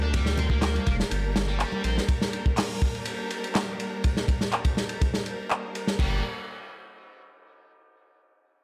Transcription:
Already playing: sub bass D2, string section G3 A#3 D4 A#4
0.02 distorted electric guitar D4
0.14 distorted electric guitar G3, kick, ride, low conga
0.26 snare
0.37 distorted electric guitar C4, ride, muted conga, low conga
0.50 distorted electric guitar A#3, kick
0.62 snare, clap, ride
0.75 ride, high conga
0.86 sub bass F1, distorted electric guitar A#3, kick, ride
1.00 snare
1.11 sub bass G1, ride
1.36 snare, ride
1.49 distorted electric guitar G3
1.60 clap, ride
1.72 high conga
1.84 sub bass A#1, distorted electric guitar C4, ride
1.98 snare
2.08 kick, ride
2.22 snare
2.33 ride
2.46 kick
2.57 snare, clap, open hi-hat
2.81 kick, ride
2.95 ride
3.05 ride
3.30 ride
3.44 ride
3.55 snare, clap, ride
3.80 ride
4.04 kick, ride
4.17 snare
4.28 kick, ride
4.41 snare
4.52 clap, ride
4.65 kick, ride
4.77 snare
4.89 ride
5.01 kick, ride
5.14 snare
5.26 ride
5.50 clap
5.75 ride
5.87 snare
5.99 sub bass G1, string section G3 A#3 D4 A#4, distorted electric guitar G3, kick, crash

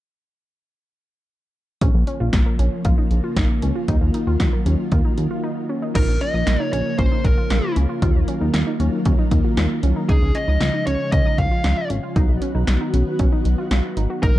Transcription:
1.81 analog synth bass A#1, string machine C#3 F3 A#3 F4, synth pluck C#4, kick, closed hi-hat
1.94 analog synth bass A#1
2.07 synth pluck C#4, closed hi-hat
2.20 analog synth bass A#1, synth pluck F4
2.33 analog synth bass A#1, kick, snare, closed hi-hat
2.46 synth pluck A#3
2.59 analog synth bass A#1, synth pluck C#4, closed hi-hat
2.85 analog synth bass A#1, synth pluck F4, kick, closed hi-hat
2.98 synth pluck D#4
3.11 analog synth bass A#1, closed hi-hat
3.24 synth pluck F4
3.37 analog synth bass A#1, synth pluck D#4, kick, snare, closed hi-hat
3.62 analog synth bass C#2, synth pluck C#4, closed hi-hat
3.75 synth pluck F4
3.88 analog synth bass D#2, string machine D#3 F#3, synth pluck D#4, kick, closed hi-hat
4.01 analog synth bass D#2
4.14 synth pluck D#4, closed hi-hat
4.27 analog synth bass D#2, synth pluck F4
4.40 analog synth bass D#2, kick, snare, closed hi-hat
4.53 synth pluck A#3
4.66 analog synth bass D#2, synth pluck C#4, closed hi-hat
4.92 analog synth bass D#2, synth pluck F4, kick, closed hi-hat
5.05 synth pluck D#4
5.18 analog synth bass D#2, closed hi-hat
5.31 synth pluck F4
5.44 synth pluck D#4
5.69 synth pluck C#4
5.82 synth pluck D#4
5.95 analog synth bass A#1, string machine C#3 F3 A#3 F4, synth pluck D#4, lead electric guitar A#4, kick, closed hi-hat, crash
6.08 analog synth bass A#1
6.21 synth pluck C#4, lead electric guitar D#5, closed hi-hat
6.34 analog synth bass A#1, synth pluck D#4
6.47 analog synth bass A#1, snare, closed hi-hat
6.60 synth pluck D#4
6.73 analog synth bass A#1, synth pluck C#4, lead electric guitar C#5, closed hi-hat
6.99 analog synth bass A#1, synth pluck C#4, lead electric guitar C5, kick, closed hi-hat
7.12 synth pluck D#4
7.24 analog synth bass A#1, lead electric guitar A#4, kick, closed hi-hat
7.38 synth pluck F4
7.50 analog synth bass A#1, synth pluck F4, snare, closed hi-hat
7.76 analog synth bass C#2, synth pluck C#4, closed hi-hat
7.89 synth pluck F4
8.02 analog synth bass D#2, string machine D#3 F#3 A#3, synth pluck F4, kick, closed hi-hat
8.15 analog synth bass D#2
8.28 synth pluck C#4, closed hi-hat
8.41 analog synth bass D#2, synth pluck D#4
8.54 analog synth bass D#2, snare, closed hi-hat
8.67 synth pluck D#4
8.80 analog synth bass D#2, synth pluck C#4, closed hi-hat
9.05 analog synth bass D#2, synth pluck C#4, kick, closed hi-hat
9.19 synth pluck D#4
9.31 analog synth bass D#2, kick, closed hi-hat
9.44 synth pluck F4
9.57 analog synth bass D#2, synth pluck F4, snare, closed hi-hat
9.83 analog synth bass C2, synth pluck C#4, closed hi-hat
9.96 synth pluck D#4
10.09 analog synth bass C#2, string machine C#3 F3 G#3, synth pluck D#4, lead electric guitar G#4, kick, closed hi-hat
10.22 analog synth bass C#2
10.35 synth pluck C#4, lead electric guitar D#5, closed hi-hat
10.48 analog synth bass C#2, synth pluck D#4
10.61 analog synth bass C#2, snare, closed hi-hat
10.74 synth pluck D#4
10.87 analog synth bass C#2, synth pluck C#4, lead electric guitar C#5, closed hi-hat
11.12 analog synth bass C#2, synth pluck C#4, lead electric guitar D#5, kick, closed hi-hat
11.25 synth pluck D#4
11.38 analog synth bass C#2, lead electric guitar F5, kick, closed hi-hat
11.51 synth pluck F4
11.64 analog synth bass C#2, synth pluck F4, snare, closed hi-hat
11.90 analog synth bass G#1, synth pluck C#4, closed hi-hat
12.03 synth pluck F4
12.16 analog synth bass B1, string machine D#3 F#3 B3 F#4, synth pluck D#4, kick, closed hi-hat
12.29 analog synth bass B1
12.42 synth pluck C#4, closed hi-hat
12.55 analog synth bass B1, synth pluck D#4
12.67 analog synth bass B1, snare, closed hi-hat
12.81 synth pluck D#4
12.94 analog synth bass B1, synth pluck C#4, closed hi-hat
13.19 analog synth bass B1, synth pluck C#4, kick, closed hi-hat
13.32 synth pluck D#4
13.45 analog synth bass B1, closed hi-hat
13.58 synth pluck F4
13.71 analog synth bass B1, synth pluck F4, snare, closed hi-hat
13.97 analog synth bass G#1, synth pluck D#4, closed hi-hat
14.10 synth pluck F#4
14.23 analog synth bass A#1, string machine C#3 F3 A#3 F4, synth pluck D#4, lead electric guitar A#4, kick, closed hi-hat
14.36 analog synth bass A#1

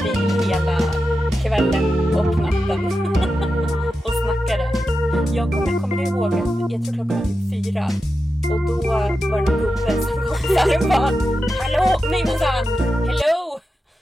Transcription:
Already playing: hollow-body jazz guitar F3 A#3 D4
0.01 tonewheel organ C5
0.14 tonewheel organ G2 A#4, kick, ride
0.27 snare
0.39 snare, ride
0.53 tonewheel organ D#2, kick, hi-hat pedal, ride
0.79 snare, ride
0.92 tonewheel organ D2, kick, ride
1.32 tonewheel organ C2, kick, snare, hi-hat pedal, ride
1.58 hollow-body jazz guitar F#3 C4 D#4, tonewheel organ A#4, kick, ride
1.71 tonewheel organ D2 A4, kick, ride
2.10 tonewheel organ D#2 F4, hi-hat pedal, high tom
2.25 floor tom
2.37 floor tom
2.47 tonewheel organ G2 F4, kick
2.51 tonewheel organ G4, crash
2.77 tonewheel organ F4
2.90 tonewheel organ G4, closed hi-hat
3.14 hollow-body jazz guitar F3 A#3 D4, tonewheel organ A#4, kick, ride
3.28 tonewheel organ D2
3.68 closed hi-hat
3.93 tonewheel organ D2, open hi-hat
4.07 tonewheel organ A#1 A#4, kick, open hi-hat
4.48 tonewheel organ C5, closed hi-hat
4.73 snare, open hi-hat
4.87 tonewheel organ D2 A#4, kick, open hi-hat
5.13 hollow-body jazz guitar F3 A#3 D4
5.26 closed hi-hat
5.52 tonewheel organ G4, open hi-hat
5.65 tonewheel organ G2 F4, kick, open hi-hat
5.91 tonewheel organ F4
6.05 closed hi-hat
6.31 hollow-body jazz guitar F3 A#3 D4, open hi-hat
6.45 tonewheel organ A#2, kick, open hi-hat
6.85 closed hi-hat
7.10 hollow-body jazz guitar F3 A#3 D4, open hi-hat
7.24 tonewheel organ G2, kick, open hi-hat
7.63 closed hi-hat
7.88 snare, open hi-hat
8.02 tonewheel organ D2, kick, open hi-hat
8.43 tonewheel organ F4, closed hi-hat
8.68 open hi-hat
8.82 tonewheel organ C2 G4, kick, open hi-hat
9.09 tonewheel organ F4
9.21 tonewheel organ C#2 G4, closed hi-hat
9.46 hollow-body jazz guitar G3 A#3 D#4, tonewheel organ A#4, kick, ride
9.61 tonewheel organ G1
9.75 snare
9.88 hollow-body jazz guitar G3 A#3 D#4, snare
10.01 closed hi-hat
10.14 tonewheel organ C2
10.28 tonewheel organ A#1, open hi-hat
10.40 tonewheel organ C2 A#4, kick, open hi-hat
10.81 hollow-body jazz guitar G3 A#3 D#4, tonewheel organ G4, closed hi-hat
11.06 tonewheel organ A#4, open hi-hat
11.20 tonewheel organ G1, kick, open hi-hat
11.42 tonewheel organ B4
11.47 tonewheel organ C5, snare
11.60 tonewheel organ F#1, closed hi-hat
11.65 tonewheel organ C5
11.85 snare, open hi-hat
11.89 tonewheel organ C5
11.99 tonewheel organ G1, kick, open hi-hat
12.03 tonewheel organ A#4
12.24 tonewheel organ C5, snare
12.38 closed hi-hat
12.64 tonewheel organ A#4, open hi-hat
12.78 tonewheel organ A#1, hollow-body jazz guitar F3 A#3 D4, kick, open hi-hat
13.17 closed hi-hat

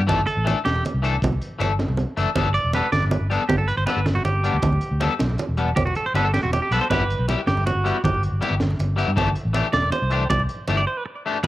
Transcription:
0.07 fingered electric bass G1, clean electric guitar E3 A3 D4 A4, kick, closed hi-hat, muted conga, high conga, low conga
0.19 low conga
0.27 clean electric guitar A4, closed hi-hat
0.37 fingered electric bass A1
0.45 clean electric guitar E3 A3 D4 A4, closed hi-hat, muted conga
0.65 fingered electric bass E1, clean electric guitar G4, snare, closed hi-hat, high conga
0.76 low conga
0.85 closed hi-hat, muted conga
0.94 fingered electric bass C2
1.02 clean electric guitar E3 A3 D4 A4, closed hi-hat
1.22 fingered electric bass C2, kick, closed hi-hat, muted conga, high conga, low conga
1.32 low conga
1.41 closed hi-hat
1.59 fingered electric bass G1, clean electric guitar E3 A3 D4 A4, closed hi-hat, muted conga
1.79 snare, closed hi-hat, high conga
1.88 fingered electric bass C2, low conga
1.97 closed hi-hat, muted conga
2.17 fingered electric bass F#1, clean electric guitar E3 A3 D4 A4, closed hi-hat
2.26 low conga
2.35 fingered electric bass G1, clean electric guitar G3 B3 D4 A4, kick, closed hi-hat, muted conga, high conga
2.45 low conga
2.54 clean electric guitar D5, closed hi-hat
2.64 fingered electric bass E1
2.73 clean electric guitar G3 B3 D4 A4 B4, closed hi-hat, muted conga
2.92 fingered electric bass G1, clean electric guitar D5, snare, closed hi-hat, high conga
3.02 low conga
3.11 closed hi-hat, muted conga
3.21 fingered electric bass G1
3.30 clean electric guitar G3 B3 D4 A4, closed hi-hat
3.40 low conga
3.49 fingered electric bass G1, clean electric guitar G4, kick, closed hi-hat, muted conga, high conga
3.58 clean electric guitar A4, low conga
3.68 clean electric guitar B4, closed hi-hat
3.78 fingered electric bass G1, clean electric guitar C5
3.86 clean electric guitar G3 B3 D4 A4 B4, closed hi-hat, muted conga
3.97 fingered electric bass G1
4.06 muted clean electric guitar stroke, snare, closed hi-hat, high conga
4.15 clean electric guitar F#4, low conga
4.25 fingered electric bass G1, clean electric guitar G4, closed hi-hat, muted conga
4.44 clean electric guitar G3 B3 D4, closed hi-hat
4.53 fingered electric bass D2
4.62 fingered electric bass D2, kick, closed hi-hat, muted conga, high conga
4.73 low conga
4.81 closed hi-hat
4.91 fingered electric bass D2
5.00 clean electric guitar G3 B3 D4 A4, closed hi-hat, muted conga
5.19 fingered electric bass B1, snare, closed hi-hat, high conga
5.30 low conga
5.38 closed hi-hat, muted conga
5.49 fingered electric bass E1
5.57 clean electric guitar G3 B3 D4, closed hi-hat
5.68 low conga
5.76 fingered electric bass E1, clean electric guitar G4, kick, closed hi-hat, muted conga, high conga
5.86 clean electric guitar F#4, low conga
5.95 clean electric guitar A4, closed hi-hat
6.06 clean electric guitar C5
6.14 fingered electric bass G1, clean electric guitar G3 B3 D4 A4 B4, snare, closed hi-hat, muted conga
6.25 clean electric guitar A4
6.33 clean electric guitar G4, snare, closed hi-hat, high conga
6.43 fingered electric bass E1, clean electric guitar F#4, low conga
6.53 clean electric guitar G4, closed hi-hat, muted conga
6.62 clean electric guitar G4
6.71 fingered electric bass B1, clean electric guitar G3 B3 D4 A4 B4, closed hi-hat
6.81 clean electric guitar C5
6.90 fingered electric bass G1, clean electric guitar G3 B3 E4 G4 B4, kick, closed hi-hat, muted conga, high conga
7.00 low conga
7.10 closed hi-hat
7.19 fingered electric bass B1
7.28 clean electric guitar G3 E4 G4, closed hi-hat, muted conga
7.47 fingered electric bass G1, clean electric guitar G4, snare, closed hi-hat, high conga
7.57 low conga
7.66 clean electric guitar F#4, closed hi-hat, muted conga
7.75 fingered electric bass G1
7.84 clean electric guitar G3 B3 E4 G4, closed hi-hat
7.95 low conga
8.04 fingered electric bass G1, clean electric guitar G4, kick, closed hi-hat, muted conga, high conga
8.14 low conga
8.23 closed hi-hat
8.32 fingered electric bass G1
8.41 clean electric guitar G3 B3 E4 G4, closed hi-hat, muted conga
8.51 fingered electric bass G1
8.60 snare, closed hi-hat, high conga
8.71 low conga
8.79 fingered electric bass G1, closed hi-hat, muted conga
8.96 clean electric guitar G3 B3 E4 G4, closed hi-hat
9.08 fingered electric bass G2
9.16 fingered electric bass G1, clean electric guitar E3 A3 D4 G4, kick, closed hi-hat, muted conga, high conga
9.27 low conga
9.35 closed hi-hat
9.45 fingered electric bass A1
9.53 clean electric guitar E3 A3 D4 G4, closed hi-hat, muted conga, low conga
9.73 fingered electric bass E1, clean electric guitar D5, snare, closed hi-hat, high conga
9.83 low conga
9.92 clean electric guitar C5, closed hi-hat, muted conga, low conga
10.02 fingered electric bass C2
10.10 clean electric guitar E3 A3 D4 G4, closed hi-hat, low conga
10.30 fingered electric bass C2, clean electric guitar D5, kick, closed hi-hat, muted conga, high conga
10.40 low conga
10.49 closed hi-hat
10.68 fingered electric bass G1, clean electric guitar E3 A3 D4 G4, closed hi-hat, muted conga
10.77 clean electric guitar D5
10.87 clean electric guitar C5
10.97 clean electric guitar B4
11.06 muted clean electric guitar stroke
11.26 clean electric guitar A3 D4 G4
11.43 fingered electric bass G1, clean electric guitar G3 B3 B4, kick, ride, muted conga, high conga

